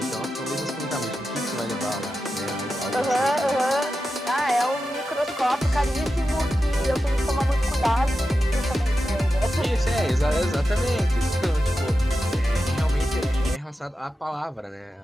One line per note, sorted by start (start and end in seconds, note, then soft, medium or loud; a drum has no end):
0.00 0.08 C2 medium
0.00 1.99 C3 medium
0.00 2.00 E3 medium
0.00 1.99 G3 medium
0.00 0.08 C4 medium
0.00 2.00 E4 medium
0.00 0.22 G4 medium
0.00 0.10 G4 medium
0.00 open hi-hat loud
0.00 riser medium
0.13 0.20 C2 medium
0.13 0.21 G4 medium
0.13 closed hi-hat medium
0.13 tambourine medium
0.24 0.34 C4 medium
0.24 2.01 A4 medium
0.24 0.32 E5 medium
0.24 0.32 G5 loud
0.24 kick loud
0.24 closed hi-hat medium
0.24 tambourine medium
0.35 0.45 G4 loud
0.35 0.44 C5 medium
0.35 closed hi-hat medium
0.35 tambourine soft
0.46 0.53 C2 medium
0.46 0.53 G4 loud
0.46 0.55 C5 medium
0.46 open hi-hat loud
0.58 0.64 C2 medium
0.58 0.66 C5 medium
0.58 closed hi-hat medium
0.58 tambourine medium
0.69 0.75 C4 medium
0.69 0.77 E5 medium
0.69 0.77 G5 medium
0.69 kick loud
0.69 closed hi-hat medium
0.69 tambourine medium
0.80 0.86 C4 loud
0.80 0.88 C5 medium
0.80 closed hi-hat medium
0.80 tambourine soft
0.91 0.98 C2 medium
0.91 0.98 C4 medium
0.91 1.00 C5 medium
0.91 open hi-hat loud
1.02 1.09 C2 medium
1.02 1.11 C5 medium
1.02 1.11 E5 medium
1.02 closed hi-hat medium
1.02 tambourine medium
1.13 1.23 G4 medium
1.13 1.22 C5 medium
1.13 kick loud
1.13 closed hi-hat medium
1.13 tambourine medium
1.25 1.32 C2 medium
1.25 1.35 G4 loud
1.25 1.33 C5 medium
1.25 closed hi-hat medium
1.25 tambourine soft
1.36 1.43 G1 medium
1.36 1.46 B3 medium
1.36 1.44 B4 medium
1.36 1.44 D5 medium
1.36 open hi-hat loud
1.47 1.54 C2 medium
1.47 1.54 G3 medium
1.47 1.56 C5 medium
1.47 tambourine medium
1.58 1.65 C4 medium
1.58 1.67 C5 medium
1.58 kick loud
1.58 closed hi-hat medium
1.58 tambourine medium
1.69 1.76 C4 medium
1.69 1.78 B4 medium
1.69 1.78 D5 medium
1.69 closed hi-hat medium
1.69 tambourine soft
1.81 1.88 C2 medium
1.81 1.90 C4 medium
1.81 1.89 C5 medium
1.81 open hi-hat medium
1.92 1.99 C2 medium
1.92 1.98 G3 medium
1.92 2.00 C5 medium
1.92 closed hi-hat medium
1.92 tambourine medium
2.03 4.69 B2 medium
2.03 4.69 D3 medium
2.03 2.13 G3 medium
2.03 4.69 G3 medium
2.03 4.69 D4 medium
2.03 3.80 G4 medium
2.03 2.11 B4 medium
2.03 2.11 G5 loud
2.03 kick loud
2.03 closed hi-hat medium
2.03 tambourine medium
2.14 2.18 G3 medium
2.14 2.23 G4 medium
2.14 closed hi-hat medium
2.14 tambourine soft
2.25 2.32 B1 medium
2.25 2.29 G4 medium
2.25 2.34 G4 medium
2.25 kick loud
2.25 open hi-hat loud
2.37 2.44 B1 medium
2.37 2.46 G3 medium
2.37 2.45 G4 medium
2.37 closed hi-hat medium
2.37 tambourine medium
2.48 2.56 B4 medium
2.48 2.56 G5 medium
2.48 kick loud
2.48 closed hi-hat medium
2.48 tambourine medium
2.59 2.66 G3 loud
2.59 2.67 G4 medium
2.59 closed hi-hat medium
2.59 tambourine soft
2.70 2.77 B1 medium
2.70 2.74 G3 medium
2.70 2.79 G4 medium
2.70 kick loud
2.70 open hi-hat loud
2.81 2.88 B1 medium
2.81 2.88 G3 medium
2.81 2.90 D5 medium
2.81 2.90 F5 medium
2.81 closed hi-hat medium
2.81 tambourine medium
2.93 3.02 G4 medium
2.93 3.01 G4 medium
2.93 kick loud
2.93 closed hi-hat medium
2.93 tambourine medium
3.04 3.11 B1 medium
3.04 3.14 D4 loud
3.04 3.12 G4 medium
3.04 closed hi-hat medium
3.04 tambourine soft
3.15 3.22 A1 medium
3.15 3.22 D4 loud
3.15 3.23 B4 medium
3.15 3.23 D5 medium
3.15 kick loud
3.15 open hi-hat loud
3.26 3.33 B1 medium
3.26 3.36 G3 medium
3.26 3.35 G4 medium
3.26 closed hi-hat medium
3.26 tambourine medium
3.37 3.44 G3 medium
3.37 3.46 G4 medium
3.37 kick loud
3.37 closed hi-hat medium
3.37 tambourine medium
3.48 3.55 G3 loud
3.48 3.57 B4 medium
3.48 3.57 D5 loud
3.48 closed hi-hat medium
3.48 tambourine soft
3.60 3.67 B1 medium
3.60 3.66 G4 medium
3.60 3.68 G4 medium
3.60 kick loud
3.60 open hi-hat loud
3.71 3.78 B1 medium
3.71 3.79 G4 medium
3.71 closed hi-hat medium
3.71 tambourine medium
3.82 3.92 G4 medium
3.82 4.71 A4 medium
3.82 3.91 G5 medium
3.82 3.91 B5 loud
3.82 kick loud
3.82 closed hi-hat medium
3.82 tambourine medium
3.93 4.03 D4 loud
3.93 4.02 D5 medium
3.93 kick loud
3.93 closed hi-hat medium
3.93 tambourine soft
4.04 4.11 B1 loud
4.04 4.11 D4 loud
4.04 4.13 D5 medium
4.04 kick loud
4.04 open hi-hat loud
4.16 4.23 B1 medium
4.16 4.24 D5 medium
4.16 kick loud
4.16 closed hi-hat medium
4.16 tambourine medium
4.27 4.33 G3 medium
4.27 4.35 G5 medium
4.27 4.35 B5 loud
4.27 kick loud
4.27 closed hi-hat medium
4.27 tambourine medium
4.38 4.45 G3 loud
4.38 4.47 D5 medium
4.38 kick medium
4.38 closed hi-hat medium
4.38 tambourine soft
4.49 4.56 B1 medium
4.49 4.56 G4 medium
4.49 4.58 D5 medium
4.49 kick loud
4.49 open hi-hat loud
4.60 4.67 B1 medium
4.60 4.69 F5 medium
4.60 4.69 A5 loud
4.60 kick medium
4.60 closed hi-hat medium
4.60 tambourine medium
4.72 4.80 D5 medium
4.83 4.91 D5 medium
4.94 5.03 B4 medium
4.94 5.03 G5 medium
5.05 5.14 D5 medium
5.16 5.25 D5 medium
5.28 5.36 D5 medium
5.28 5.36 F5 medium
5.28 snare medium
5.39 5.47 D5 medium
5.39 snare medium
5.50 5.58 D5 medium
5.50 snare medium
5.61 13.56 C3 medium
5.61 9.16 E3 medium
5.61 12.74 G3 medium
5.61 5.71 C4 medium
5.61 7.39 E4 medium
5.61 13.56 G4 medium
5.61 5.70 C5 medium
5.61 5.70 E5 loud
5.61 kick loud
5.61 closed hi-hat medium
5.61 crash loud
5.61 tambourine medium
5.61 impact medium
5.72 5.76 C4 medium
5.72 5.81 G4 medium
5.72 closed hi-hat medium
5.72 tambourine soft
5.84 5.91 C2 medium
5.84 5.88 C4 medium
5.84 5.92 G4 medium
5.84 open hi-hat loud
5.95 6.02 C2 medium
5.95 6.05 C4 medium
5.95 6.03 G4 medium
5.95 closed hi-hat medium
5.95 tambourine medium
6.06 6.14 C5 medium
6.06 6.14 E5 medium
6.06 6.15 E5 loud
6.06 kick loud
6.06 snare loud
6.06 closed hi-hat medium
6.06 tambourine medium
6.17 6.24 C4 loud
6.17 6.26 G4 medium
6.17 closed hi-hat medium
6.17 tambourine soft
6.28 6.35 C2 medium
6.28 6.32 C4 medium
6.28 6.37 G4 medium
6.28 open hi-hat loud
6.40 6.47 C2 medium
6.40 6.46 C4 medium
6.40 6.48 B4 medium
6.40 6.48 D5 medium
6.40 closed hi-hat medium
6.40 tambourine medium
6.51 6.61 C4 medium
6.51 6.59 G4 medium
6.51 kick loud
6.51 closed hi-hat medium
6.51 tambourine soft
6.62 6.69 C2 medium
6.62 6.72 G4 loud
6.62 6.70 G4 medium
6.62 closed hi-hat medium
6.62 tambourine soft
6.73 6.80 G1 medium
6.73 6.82 G4 medium
6.73 6.80 G4 loud
6.73 6.82 B4 medium
6.73 open hi-hat loud
6.84 6.91 C2 medium
6.84 6.94 C4 medium
6.84 6.93 G4 medium
6.84 closed hi-hat medium
6.84 tambourine medium
6.96 7.02 C4 medium
6.96 7.04 G4 medium
6.96 kick loud
6.96 snare loud
6.96 closed hi-hat medium
6.96 tambourine medium
7.07 7.13 C4 loud
7.07 7.15 G4 medium
7.07 7.15 B4 loud
7.07 7.15 B4 medium
7.07 closed hi-hat medium
7.07 tambourine soft
7.18 7.25 C2 medium
7.18 7.25 C4 medium
7.18 7.26 G4 medium
7.18 open hi-hat loud
7.29 7.36 C2 medium
7.29 7.38 G4 medium
7.29 closed hi-hat medium
7.29 tambourine medium
7.40 7.50 C4 medium
7.40 9.18 D4 medium
7.40 7.49 E5 medium
7.40 7.49 G5 loud
7.40 kick loud
7.40 closed hi-hat medium
7.40 tambourine medium
7.51 7.61 G4 loud
7.51 7.60 C5 medium
7.51 closed hi-hat medium
7.51 tambourine soft
7.63 7.70 C2 medium
7.63 7.69 G4 loud
7.63 7.71 C5 medium
7.63 open hi-hat loud
7.74 7.81 C2 medium
7.74 7.82 C5 medium
7.74 closed hi-hat medium
7.74 tambourine medium
7.85 7.92 C4 medium
7.85 7.94 E5 medium
7.85 7.94 G5 medium
7.85 7.94 G5 loud
7.85 kick loud
7.85 snare loud
7.85 closed hi-hat medium
7.85 tambourine medium
7.96 8.03 C4 loud
7.96 8.05 C5 medium
7.96 closed hi-hat medium
7.96 tambourine soft
8.07 8.14 C2 medium
8.07 8.14 C4 medium
8.07 8.16 C5 medium
8.07 open hi-hat loud
8.19 8.26 C2 medium
8.19 8.27 C5 medium
8.19 8.27 E5 medium
8.19 8.27 E5 loud
8.19 closed hi-hat medium
8.19 tambourine medium
8.30 8.40 G4 medium
8.30 8.38 C5 medium
8.30 kick loud
8.30 closed hi-hat medium
8.30 tambourine soft
8.41 8.48 C2 medium
8.41 8.51 G4 loud
8.41 8.50 C5 medium
8.41 closed hi-hat medium
8.41 tambourine soft
8.52 8.59 G1 medium
8.52 8.62 B3 medium
8.52 8.61 B4 medium
8.52 8.61 D5 medium
8.52 8.61 D5 loud
8.52 open hi-hat loud
8.63 8.70 C2 medium
8.63 8.70 G3 medium
8.63 8.72 C5 medium
8.63 open hi-hat medium
8.63 tambourine medium
8.75 8.81 C4 medium
8.75 8.83 C5 medium
8.75 kick loud
8.75 snare loud
8.75 closed hi-hat medium
8.75 tambourine soft
8.86 8.92 C4 medium
8.86 8.94 B4 medium
8.86 8.94 D5 medium
8.86 8.94 D5 loud
8.86 closed hi-hat medium
8.86 tambourine soft
8.97 9.04 C2 loud
8.97 9.07 C4 medium
8.97 9.06 C5 medium
8.97 open hi-hat loud
9.08 9.15 C2 medium
9.08 9.15 G3 medium
9.08 9.17 C5 medium
9.08 closed hi-hat medium
9.08 tambourine medium
9.19 12.74 A3 medium
9.19 10.97 F4 medium
9.19 9.29 F4 medium
9.19 9.28 F5 medium
9.19 9.28 A5 loud
9.19 9.28 A5 medium
9.19 kick loud
9.19 closed hi-hat medium
9.19 tambourine soft
9.31 9.35 F4 medium
9.31 9.39 C5 medium
9.31 closed hi-hat medium
9.31 tambourine soft
9.42 9.49 F2 medium
9.42 9.46 F4 medium
9.42 9.50 C5 medium
9.42 open hi-hat loud
9.53 9.60 F2 medium
9.53 9.63 F4 medium
9.53 9.62 C5 medium
9.53 closed hi-hat medium
9.53 tambourine medium
9.64 9.73 F5 medium
9.64 9.73 A5 medium
9.64 9.73 A5 loud
9.64 kick loud
9.64 snare loud
9.64 closed hi-hat medium
9.64 tambourine medium
9.75 9.82 F4 loud
9.75 9.84 C5 medium
9.75 closed hi-hat medium
9.75 tambourine soft
9.87 9.94 F2 medium
9.87 9.91 F4 medium
9.87 9.95 C5 medium
9.87 open hi-hat loud
9.98 10.05 F2 medium
9.98 10.04 F4 medium
9.98 10.06 E5 medium
9.98 10.06 G5 loud
9.98 10.06 G5 medium
9.98 closed hi-hat medium
9.98 tambourine medium
10.09 10.19 F4 medium
10.09 10.17 C5 medium
10.09 kick loud
10.09 closed hi-hat medium
10.09 tambourine soft
10.20 10.27 F2 medium
10.20 10.30 C4 loud
10.20 10.29 C5 medium
10.20 closed hi-hat medium
10.20 tambourine soft
10.31 10.38 C2 medium
10.31 10.38 C4 loud
10.31 10.40 C5 medium
10.31 10.40 E5 loud
10.31 10.40 E5 medium
10.31 open hi-hat loud
10.43 10.49 F2 medium
10.43 10.53 F4 medium
10.43 10.51 C5 medium
10.43 closed hi-hat medium
10.43 tambourine medium
10.54 10.60 F4 medium
10.54 10.62 C5 medium
10.54 kick loud
10.54 snare loud
10.54 closed hi-hat medium
10.54 tambourine medium
10.65 10.72 F4 loud
10.65 10.73 C5 medium
10.65 10.73 E5 loud
10.65 closed hi-hat medium
10.65 tambourine soft
10.76 10.83 F2 medium
10.76 10.83 F4 medium
10.76 10.85 C5 medium
10.76 open hi-hat loud
10.87 10.94 F2 medium
10.87 10.96 C5 medium
10.87 closed hi-hat medium
10.87 tambourine medium
10.99 13.56 E4 medium
10.99 11.08 F4 medium
10.99 11.07 E5 medium
10.99 11.07 G5 loud
10.99 11.07 G5 medium
10.99 kick loud
10.99 closed hi-hat medium
10.99 tambourine medium
11.10 11.20 C4 loud
11.10 11.18 C5 medium
11.10 closed hi-hat medium
11.10 tambourine soft
11.21 11.28 F2 loud
11.21 11.28 C4 loud
11.21 11.29 C5 medium
11.21 open hi-hat loud
11.32 11.39 F2 medium
11.32 11.41 C5 medium
11.32 closed hi-hat medium
11.32 tambourine medium
11.43 11.50 F4 medium
11.43 11.52 E5 medium
11.43 11.52 G5 loud
11.43 kick loud
11.43 snare loud
11.43 closed hi-hat medium
11.43 tambourine medium
11.55 11.61 F4 loud
11.55 11.63 C5 medium
11.55 closed hi-hat medium
11.55 tambourine soft
11.66 11.73 F2 loud
11.66 11.72 F4 medium
11.66 11.74 C5 medium
11.66 open hi-hat loud
11.77 11.84 F2 medium
11.77 11.85 A4 medium
11.77 11.85 F5 medium
11.77 11.85 F5 loud
11.77 closed hi-hat medium
11.77 tambourine medium
11.88 11.98 C4 medium
11.88 11.97 C5 medium
11.88 kick loud
11.88 closed hi-hat medium
11.88 tambourine medium
11.99 12.06 F2 medium
11.99 12.09 C4 loud
11.99 12.08 C5 medium
11.99 closed hi-hat medium
11.99 tambourine soft
12.10 12.17 C2 medium
12.10 12.14 F4 loud
12.10 12.19 C5 medium
12.10 12.19 E5 medium
12.10 open hi-hat loud
12.22 12.29 F2 medium
12.22 12.28 F4 medium
12.22 12.30 C5 medium
12.22 open hi-hat medium
12.22 tambourine medium
12.33 12.39 F4 medium
12.33 12.41 C5 medium
12.33 kick loud
12.33 snare loud
12.33 closed hi-hat medium
12.33 tambourine medium
12.44 12.54 F4 medium
12.44 12.53 F4 medium
12.44 12.53 D5 medium
12.44 12.53 D5 loud
12.44 closed hi-hat medium
12.44 tambourine soft
12.55 12.62 F2 medium
12.55 12.62 F3 loud
12.55 12.64 C5 medium
12.55 open hi-hat loud
12.66 12.73 F2 medium
12.66 12.70 B3 medium
12.66 12.75 C5 medium
12.66 closed hi-hat medium
12.66 tambourine medium
12.78 13.56 E3 medium
12.78 13.56 G3 medium
12.78 12.88 C4 medium
12.78 12.86 C5 medium
12.78 12.86 E5 loud
12.78 kick loud
12.78 closed hi-hat medium
12.78 tambourine medium
12.89 12.93 C4 medium
12.89 12.97 G4 medium
12.89 closed hi-hat medium
12.89 tambourine soft
13.00 13.07 C2 medium
13.00 13.04 C4 medium
13.00 13.09 G4 medium
13.00 open hi-hat loud
13.11 13.18 C2 medium
13.11 13.21 C4 medium
13.11 13.20 G4 medium
13.11 closed hi-hat medium
13.11 tambourine medium
13.23 13.31 C5 medium
13.23 13.31 E5 loud
13.23 13.31 E5 medium
13.23 kick loud
13.23 snare loud
13.23 closed hi-hat medium
13.23 tambourine medium
13.34 13.40 C4 loud
13.34 13.42 G4 medium
13.34 closed hi-hat medium
13.34 tambourine soft
13.45 13.52 C2 medium
13.45 13.49 C4 medium
13.45 13.53 G4 medium
13.45 open hi-hat loud